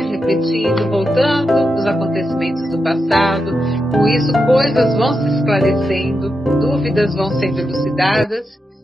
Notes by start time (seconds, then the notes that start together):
Already playing: A2 E3 C4 E4 G4 A4 B4 C5 D5
0.22 B4
0.27 E3
0.64 A2 E4 G4 C5
1.06 E3 D5
1.48 C4 G4 C5 E5
1.90 E3
2.30 C4
2.71 E3
3.11 E2 D5 A5
3.52 B2
3.92 D3 G5
4.34 A3 F5
4.76 B2 A4 B4 E5
5.20 D3
5.61 F2 G4 A4 D5
6.03 C3
6.46 D3 E4 G4 C5
6.90 F3
7.30 C3 C5
7.73 D3 C5
8.14 E4 G4 B4
8.18 A2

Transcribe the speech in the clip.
refletindo, voltando os acontecimentos do passado. Com isso, coisas vão se esclarecendo, dúvidas vão sendo elucidadas.